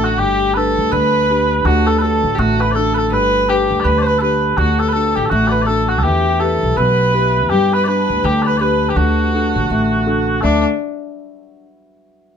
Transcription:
Already playing: upright bass A1, harp D3 A3 D4 F#4
0.04 bagpipes F#4, fiddle F#4
0.18 upright bass G1, harp G3, bagpipes G4, fiddle G4
0.54 harp D4 G4 B4, fiddle A4, bagpipes A4 B4
0.78 upright bass D2
0.92 upright bass D2, harp D3, bagpipes B4, fiddle B4
1.29 harp D4 G4 B4
1.65 upright bass D2, harp D3, bagpipes F#4, fiddle F#4
1.87 bagpipes A4, fiddle A4
1.98 bagpipes A4 B4, fiddle A4
2.02 harp D4 F#4 A4
2.24 upright bass A1
2.35 upright bass A1, harp A3, fiddle F#4 G4
2.39 bagpipes F#4
2.59 fiddle B4, bagpipes B4
2.72 fiddle A4, bagpipes A4 D5
2.76 harp D4 F#4 A4
2.94 fiddle A4, bagpipes A4 B4
3.12 upright bass G1, harp G3, fiddle B4, bagpipes B4
3.47 harp D4 G4 B4, bagpipes G4, fiddle G4
3.71 upright bass D2
3.80 bagpipes D5
3.84 upright bass D2, harp D3, bagpipes B4, fiddle B4
3.98 bagpipes C5 D5
4.07 bagpipes B4, fiddle B4
4.18 harp D4 G4, bagpipes A4 B4, fiddle B4
4.23 harp B4
4.57 upright bass D2, harp D3, bagpipes F#4, fiddle F#4
4.80 bagpipes A4, fiddle A4
4.88 bagpipes B4
4.92 harp D4 F#4 A4, bagpipes A4, fiddle A4
5.16 upright bass A1, bagpipes G4, fiddle G4
5.26 bagpipes A4
5.30 upright bass A1, harp A3, bagpipes F#4, fiddle F#4
5.48 fiddle B4, bagpipes D5
5.52 bagpipes B4
5.62 bagpipes D5
5.66 harp D4 F#4 A4, bagpipes A4, fiddle A4
5.88 fiddle F#4, bagpipes F#4
5.99 bagpipes A4
6.03 upright bass E2, harp E3, fiddle G4, bagpipes G4
6.39 harp E4 G4, fiddle A4, bagpipes A4
6.43 harp B4
6.63 upright bass B1
6.76 upright bass B1, harp B2, fiddle B4, bagpipes B4
7.14 harp E4 G4 B4
7.49 upright bass G2, harp G3, bagpipes G4, fiddle G4
7.73 bagpipes B4, fiddle B4
7.84 harp D4 G4 B4, fiddle B4, bagpipes B4 D5
8.10 upright bass D2
8.24 upright bass D2, harp D3, fiddle G4, bagpipes G4
8.42 bagpipes D5
8.46 fiddle B4, bagpipes B4
8.57 harp D4 G4 B4, fiddle B4, bagpipes B4 D5
8.89 bagpipes G4, fiddle G4
8.96 upright bass D2, harp D3, bagpipes F#4, fiddle F#4
9.34 harp D4 F#4 A4
9.56 upright bass A1
9.70 upright bass A1, harp A3
10.06 harp D4 F#4 A4
10.41 harp D2 A2 F#3 A3, upright bass D2, fiddle D4, bagpipes D4 A4

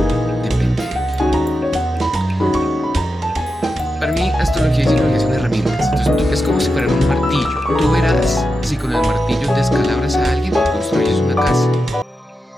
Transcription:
Already playing: grand piano E3 A#3 D#4
0.00 grand piano G#4
0.09 upright bass A#1, ride
0.50 upright bass B1, hi-hat pedal, ride
0.77 grand piano F5, muted upright bass stroke, snare, ride
0.91 upright bass C#2, ride
0.96 grand piano F#5
1.18 grand piano D#3 G#3 C#4 F#4 G#5, ride
1.32 upright bass D#2, grand piano A#5, ride
1.63 grand piano C#5
1.72 upright bass E2, grand piano F#5, hi-hat pedal, ride
2.00 grand piano B5, snare, ride
2.13 upright bass F#2, grand piano A#5, hi-hat pedal, ride
2.40 grand piano D#3 G#3 C#4 F#4 B5
2.54 upright bass D#2, grand piano C#6, ride
2.83 grand piano B5
2.94 upright bass F2, grand piano A#5, hi-hat pedal, ride
3.22 grand piano A5, ride
3.35 upright bass E2, grand piano G#5, ride
3.63 grand piano G5, snare
3.76 upright bass D#2, grand piano F#5, ride
4.03 grand piano E5
4.16 upright bass C#2, hi-hat pedal, ride
4.21 grand piano F#5
4.34 grand piano G#5
4.44 kick
4.48 grand piano E5
4.57 upright bass B1, grand piano D#5, hi-hat pedal, ride
4.83 grand piano C3 F3 A#3 D#4 C#5, ride
4.97 upright bass G#1, grand piano C5, ride
5.38 upright bass A#1
5.52 snare
5.65 grand piano F5, snare
5.79 upright bass C2, grand piano F#5, hi-hat pedal, high tom
5.93 high tom
6.06 grand piano B2 E3 A3 D4 D#5, high tom
6.19 upright bass C#2, kick, crash
6.47 grand piano D3 G#3 C#4 F#4
6.60 upright bass E2, hi-hat pedal, ride
6.74 upright bass C#2
6.86 upright bass B1, grand piano C#3 F#3 B3 E4, snare
7.01 upright bass D2, hi-hat pedal, ride
7.11 grand piano G#5
7.17 grand piano B5
7.23 grand piano E6
7.35 grand piano D6
7.42 upright bass C#2, grand piano E6, ride
7.57 grand piano D6
7.66 grand piano E3 A3 D4 C#6
7.70 grand piano G#4
7.75 grand piano A#5
7.81 upright bass B1, hi-hat pedal, ride
7.85 grand piano B5
7.94 grand piano G#5
8.02 grand piano E5
8.09 grand piano C#3 F#3 B3 F#4, ride
8.13 grand piano C#5
8.18 grand piano D5, hi-hat pedal, ride
8.23 upright bass A1, grand piano E5
8.37 grand piano G#5
8.63 upright bass G#1, ride
8.94 grand piano B4 E5 G#5 B5
9.04 upright bass A1, hi-hat pedal, ride
9.31 snare
9.44 upright bass B1, hi-hat pedal, ride
9.48 grand piano G#4 C#5 E5 G#5
9.71 grand piano G#3 C#4 D4 F#4, snare
9.84 upright bass C#2, ride
10.14 grand piano F#4 F#5
10.25 upright bass D2, hi-hat pedal, ride
10.52 grand piano G#4 C#5 E5 G#5, snare
10.65 upright bass E2, ride
10.72 grand piano E4 B4
10.80 snare
10.92 grand piano E3 A3 D4 F#4, snare
11.05 upright bass F#2, ride
11.37 grand piano D5 F#5 B5 D6
11.46 upright bass B2, grand piano E3 A3 D4 F#4, hi-hat pedal, ride
11.73 ride
11.87 upright bass A2, hi-hat pedal, ride
11.93 grand piano B4 D5 F#5 B5

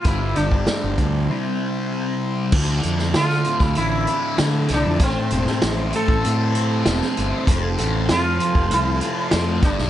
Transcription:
0.04 fingered electric bass G1, distorted electric guitar G2 D3 G3, transistor combo organ D4 C5 G5, sitar E4, kick, closed hi-hat
0.36 fingered electric bass G1, sitar D4, closed hi-hat
0.51 kick
0.67 snare, closed hi-hat
0.84 fingered electric bass G1
0.98 fingered electric bass D2, kick, closed hi-hat
1.29 distorted electric guitar C3 G3 C4, transistor combo organ E4 C5
2.52 fingered electric bass D2, distorted electric guitar D2, transistor combo organ F3 D5 E5 A5, kick, crash
2.83 fingered electric bass F2, distorted electric guitar D3, closed hi-hat
2.99 snare
3.14 fingered electric bass D3, distorted electric guitar A3, sitar F4, snare, closed hi-hat
3.29 snare
3.44 distorted electric guitar A2, closed hi-hat
3.59 fingered electric bass D2, sitar E4, kick, snare
3.75 fingered electric bass A1, distorted electric guitar D3, sitar E4, closed hi-hat
4.07 distorted electric guitar E4, closed hi-hat
4.38 distorted electric guitar D3, fingered electric bass D3, snare, closed hi-hat
4.68 fingered electric bass C2, distorted electric guitar A3, snare, closed hi-hat
4.74 sitar D4
4.86 fingered electric bass F2
4.99 fingered electric bass A1, distorted electric guitar A2, transistor combo organ A4 C5 C6, kick, closed hi-hat
5.04 sitar C4
5.30 fingered electric bass E1, distorted electric guitar C4, closed hi-hat
5.47 snare
5.62 fingered electric bass A1, distorted electric guitar E4, snare, closed hi-hat
5.93 distorted electric guitar A3, sitar A4, closed hi-hat
6.08 fingered electric bass A1, kick
6.24 fingered electric bass A2, distorted electric guitar C4, closed hi-hat
6.55 distorted electric guitar A4, closed hi-hat
6.86 fingered electric bass E1, distorted electric guitar C4, snare, closed hi-hat
7.02 snare
7.16 fingered electric bass G1, distorted electric guitar E4, closed hi-hat
7.47 fingered electric bass F1, distorted electric guitar F2, transistor combo organ A5 C6, kick, closed hi-hat
7.78 fingered electric bass A1, distorted electric guitar A3, closed hi-hat
8.08 fingered electric bass F2, distorted electric guitar C4, sitar F4, snare, closed hi-hat
8.39 distorted electric guitar F3, closed hi-hat
8.55 fingered electric bass F1, kick
8.70 fingered electric bass C2, distorted electric guitar A3, sitar E4, closed hi-hat
9.01 distorted electric guitar F4, closed hi-hat
9.31 fingered electric bass F2, distorted electric guitar A3, snare, closed hi-hat
9.62 fingered electric bass G1, distorted electric guitar G2, sitar D4, transistor combo organ G4 D5 E5 B5, kick, snare, closed hi-hat
9.78 fingered electric bass B1, snare

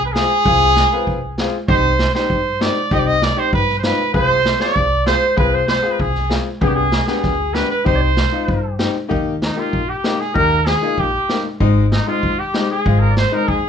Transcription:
Already playing: upright bass C2
0.05 cornet B4
0.13 upright piano C4 F4 G#4, cornet G#4, snare
0.45 upright bass C2, upright piano C4 F4 G#4, kick
0.76 snare
0.93 upright piano C4 F4 B4
1.07 upright bass C2, kick
1.38 upright piano C4 F4 G#4, snare
1.68 upright bass C2, upright piano C4 D#4 G4, cornet C5, kick, snare
1.99 snare
2.15 upright piano C4 D#4 G4, cornet C5, snare
2.30 upright bass G2, kick
2.61 upright piano C4 D#4 G4, cornet D5, snare
2.91 upright bass C2, upright piano C4 D#4 G4, cornet D#5, kick
2.99 cornet D5
3.07 cornet D#5
3.22 cornet D5, snare
3.36 upright piano C4 D#4 G4, cornet C5
3.53 upright bass G2, cornet B4, kick
3.69 snare
3.79 cornet C5
3.83 upright piano C4 D#4 F4, cornet B4, snare
4.13 upright bass C2, upright piano C4 F4 G#4, clarinet C5, cornet C5, kick
4.45 snare
4.59 upright piano C4 F4 G#4, cornet D5, clarinet D5, snare
4.76 upright bass C2, kick
5.06 upright piano C4 F4 G#4, cornet C5, clarinet C5, snare
5.36 upright bass C2, upright piano C4 F4 G#4, cornet B4, clarinet B4, kick
5.54 clarinet C5, cornet C5
5.68 cornet C5, snare
5.83 upright piano C4 F4 G#4
5.91 cornet B4
5.99 upright bass C2, cornet G#4, clarinet G#4, kick
6.15 snare
6.29 upright piano C4 F4 G#4, snare
6.61 upright bass C2, upright piano B3 D4 G4, cornet G#4, clarinet G#4, kick
6.67 cornet G4
6.75 cornet G#4, clarinet G#4
6.92 snare
7.07 upright piano B3 D4 G4, cornet G#4, clarinet G#4, snare
7.23 upright bass D2, kick, snare
7.54 upright piano B3 D4 G4, cornet B4, clarinet B4, snare
7.70 cornet B4, clarinet B4
7.85 upright bass C2, upright piano C4 D#4 G4, clarinet C5, cornet C5, kick
7.96 clarinet D5
8.01 clarinet C5
8.17 snare
8.32 upright piano C4 D#4 F4
8.48 upright bass G2, kick
8.79 upright piano C4 D#4 G4, snare
9.08 upright bass D#2, upright piano A#3 D#4 G4, kick
9.42 clarinet D#4, cornet D#4, snare
9.56 upright piano A#3 D#4 G4, clarinet F4, cornet F4
9.73 upright bass A#1, kick
9.88 clarinet G4, cornet G4
10.04 upright piano A#3 D#4 G4, snare
10.19 clarinet G#4, cornet G#4
10.34 upright bass D#2, upright piano A#3 D#4 G4, clarinet A#4, cornet A#4, kick
10.59 clarinet A#4
10.66 cornet G#4, clarinet G#4, snare
10.82 upright piano A#3 D#4 F4
10.97 upright bass A#1, clarinet G4, cornet G4, kick
11.29 upright piano A#3 D#4 G4, snare
11.60 upright bass G#1, upright piano G#3 C4 D#4, kick
11.91 clarinet D#4, cornet D#4, snare
12.06 upright piano G#3 C4 D#4, clarinet F4, cornet F4
12.23 upright bass D#2, kick
12.38 clarinet G4, cornet G4
12.54 upright piano G#3 C4 D#4, snare
12.70 clarinet G#4, cornet G#4
12.86 upright bass G#1, upright piano G#3 C4 F4, kick
13.00 cornet A#4
13.10 clarinet D5
13.17 cornet C5, clarinet C5, snare
13.31 upright piano G#3 C4 D#4, cornet A#4
13.44 upright bass D#2, cornet G#4, clarinet A#4
13.48 clarinet G#4, kick

